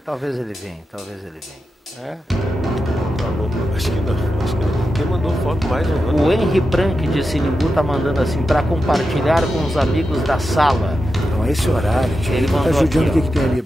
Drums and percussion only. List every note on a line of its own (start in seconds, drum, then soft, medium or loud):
0.55 closed hi-hat soft
0.98 closed hi-hat soft
1.42 closed hi-hat soft
1.86 closed hi-hat soft
2.30 kick loud
2.30 floor tom medium
2.41 floor tom medium
2.64 floor tom medium
2.64 mid tom medium
2.86 floor tom medium
2.97 mid tom medium
3.19 kick medium
3.19 floor tom medium
3.52 floor tom medium
3.85 kick medium
3.85 floor tom medium
4.07 floor tom medium
4.18 floor tom medium
4.40 floor tom medium
4.40 mid tom medium
4.62 floor tom medium
4.73 mid tom medium
4.95 kick medium
4.95 floor tom medium
5.29 floor tom medium
5.62 kick loud
5.62 floor tom medium
5.84 floor tom medium
5.96 floor tom medium
6.18 floor tom medium
6.18 mid tom medium
6.39 floor tom medium
6.51 mid tom medium
6.72 kick medium
6.72 floor tom medium
7.06 floor tom medium
7.38 floor tom medium
7.60 kick loud
7.60 floor tom medium
7.94 floor tom medium
8.16 floor tom medium
8.48 kick medium
8.48 floor tom medium
8.48 mid tom medium
8.82 floor tom medium
8.94 snare medium
9.04 floor tom medium
9.15 floor tom medium
9.15 mid tom medium
9.37 kick loud
9.37 floor tom medium
9.37 crash medium
9.81 kick loud
9.81 floor tom medium
10.14 floor tom medium
10.26 kick medium
10.48 floor tom medium
10.70 kick medium
10.70 floor tom medium
11.14 kick loud
11.14 floor tom medium
11.59 kick medium
11.59 floor tom medium
11.92 floor tom medium
12.03 kick medium
12.25 floor tom medium
12.48 kick loud
12.48 floor tom medium
12.92 kick medium
12.92 floor tom medium
13.36 kick medium
13.36 floor tom medium